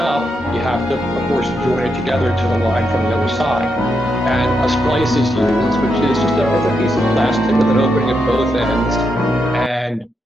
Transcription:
Already playing: D#2 A#2 F#3 A#3 D#4 F#4 A#4 F#5 A#5
0.14 A#3 B3
0.43 F1 F2 F3 A#3 D4 G#4 F5 G#5
0.73 A#3 G#4
1.00 F3 G#3 A#4
1.30 A#3
1.57 G#3 G#4 F5
1.83 A#3
2.11 F#1 F#2 F#3 A#3 D#4 F#4 A#4 D#5 F#5
2.38 A#3 D#5
2.67 F#3 D#4
2.95 A#3 C#4
3.22 A#1 A#2 B3 F#4 D#5
3.50 A#3
3.75 B1 B2 G#3 B3 D#4 F4 B4 B5
4.04 F#3 B3
4.32 F#2 B3 D#4
4.58 B3 F4
4.83 A#1 A#2 F#4
5.11 B3 D#4
5.35 G#1 G#2 F#3 G#3 A#3 E4 B4 E5 B5
5.41 E4
5.62 E3 B3 C#5
5.89 G#3 F#4 G#4 D#5 E5 A#5
6.16 B3 E5 G#5
6.42 E4 G#4 C#5 E5 G#5
6.69 B3 B4 D#5
6.95 A1 A2 D#3 F#3 C4 F#4 C5 D5
6.99 A5
7.22 C4 D#4 F#4
7.50 D3 A3 F4 C5 D5 A5
7.77 C4 F#4
8.04 C2 C3 F4 F#4 D#5 C6
8.33 C4 D#4
8.58 A#1 A#2 F3 A#3 D4 G#4 D5 F5 A#5
8.87 D3 D4 F4 D#5
9.16 B1 B2 D#3 F#3 G#3 D#4 F#4 D#5 B5
9.44 F#3 D#4

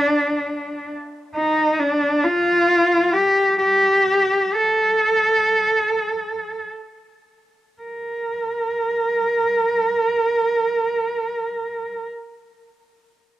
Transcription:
Already playing: D4
1.36 D#4
1.80 D4
2.25 F4
3.13 G4
3.58 G4
4.55 A4
7.82 A#4

